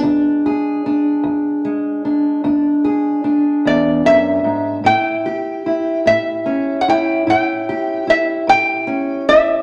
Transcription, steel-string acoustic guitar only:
\new Staff \with { instrumentName = "Steel-string acoustic guitar" } { \time 12/8 \key e \mixolydian \tempo 4. = 50 << { <gis d'>8 gis'8 d'4 gis8 d'8 d'8 gis'8 d'2 | e'8 g'8 e'4 cis'8 e'8 e'8 g'8 e'4 cis'8 e'8 | } \\ { e,4 r8 e,4 r8 e,4 r8 e,8 fis,8 gis,8 | a,4 r8 a,4 r8 a,4 r8 a,4 r8 | } >> }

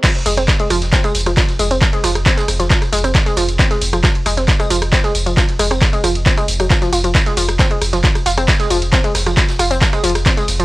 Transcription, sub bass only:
\new Staff \with { instrumentName = "Sub bass" } { \clef bass \time 4/4 \key f \minor \tempo 4 = 135 r8 f,,16 f,,16 r8 f,,16 f,,16 r8 f,,16 f,,16 r8 f,,16 f,,16 | r8 f,,16 f,,16 r8 f,,16 f,,16 r8 f,,16 f,,16 r8 f,,16 f,,16 | r8 f,,16 f,,16 r8 f,,16 f,,16 r8 f,,16 f,,16 r8 f,,16 f,,16 | r8 f,,16 f,,16 r8 f,,16 f,,16 r8 f,,16 f,,16 r8 f,,16 f,,16 |
r8 f,,16 f,,16 r8 f,,16 f,,16 r8 f,,16 f,,16 r8 f,,16 f,,16 | r8 f,,16 f,,16 r8 f,,16 f,,16 r8 f,,16 f,,16 r8 f,,16 f,,16 | }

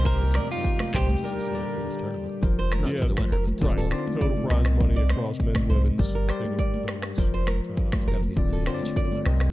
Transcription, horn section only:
\new Staff \with { instrumentName = "Horn section" } { \time 4/4 \key g \minor \tempo 4 = 101 <ees g c' g'>4. r8 <g bes d' bes'>4. r8 | r1 | r1 | r1 | }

